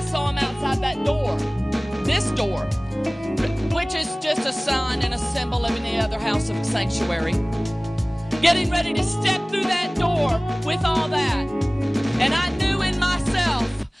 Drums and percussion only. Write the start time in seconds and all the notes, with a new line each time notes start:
0.07 closed hi-hat, maracas
0.26 kick, maracas
0.39 snare, closed hi-hat, maracas
0.60 maracas
0.72 kick, closed hi-hat, maracas
0.92 maracas
1.06 kick, closed hi-hat, maracas
1.25 snare, maracas
1.38 snare, closed hi-hat, maracas
1.58 maracas
1.72 snare, closed hi-hat, maracas
1.91 snare, maracas
2.05 kick, closed hi-hat, maracas
2.25 snare, maracas
2.38 closed hi-hat, maracas
2.57 closed hi-hat, maracas
2.71 kick, closed hi-hat, maracas
2.91 maracas
3.04 snare, closed hi-hat, maracas
3.23 closed hi-hat, maracas
3.37 snare, closed hi-hat, maracas
3.56 snare, maracas
3.70 kick, closed hi-hat, maracas
3.89 maracas
4.03 snare, closed hi-hat, maracas
4.22 closed hi-hat, maracas
4.36 snare, closed hi-hat, maracas
4.55 snare, maracas
4.69 closed hi-hat, maracas
4.88 snare, maracas
5.01 kick, closed hi-hat, maracas
5.22 snare, maracas
5.35 closed hi-hat, maracas
5.54 kick, maracas
5.68 snare, closed hi-hat, maracas
5.88 maracas
6.01 kick, closed hi-hat, maracas
6.20 maracas
6.34 kick, closed hi-hat, maracas
6.53 snare, maracas
6.67 snare, closed hi-hat, maracas
6.86 maracas
7.00 snare, closed hi-hat, maracas
7.18 snare, maracas
7.32 kick, closed hi-hat, maracas
7.52 snare, maracas
7.65 closed hi-hat, maracas
7.84 closed hi-hat, maracas
7.98 kick, closed hi-hat, maracas
8.18 maracas
8.31 snare, closed hi-hat, maracas
8.51 snare, maracas
8.64 kick, closed hi-hat, maracas
8.83 closed hi-hat, maracas
8.97 kick, closed hi-hat, maracas
9.17 maracas
9.30 snare, closed hi-hat, maracas
9.49 closed hi-hat, maracas
9.63 snare, closed hi-hat, maracas
9.81 snare, maracas
9.95 closed hi-hat, maracas
10.15 snare, maracas
10.29 kick, closed hi-hat, maracas
10.48 snare, maracas
10.62 closed hi-hat, maracas
10.81 kick, maracas
10.95 snare, closed hi-hat, maracas
11.14 maracas
11.28 kick, closed hi-hat, maracas
11.48 maracas
11.61 kick, closed hi-hat, maracas
11.81 snare, maracas
11.94 snare, closed hi-hat, maracas
12.04 snare, closed hi-hat
12.13 snare, closed hi-hat, maracas
12.20 snare, closed hi-hat
12.27 snare, closed hi-hat, maracas
12.46 snare, maracas
12.59 kick, closed hi-hat, maracas
12.78 snare, maracas
12.93 closed hi-hat, maracas
13.12 closed hi-hat, maracas
13.26 snare, closed hi-hat, maracas
13.45 snare, closed hi-hat, maracas
13.59 snare, closed hi-hat, maracas
13.78 snare, maracas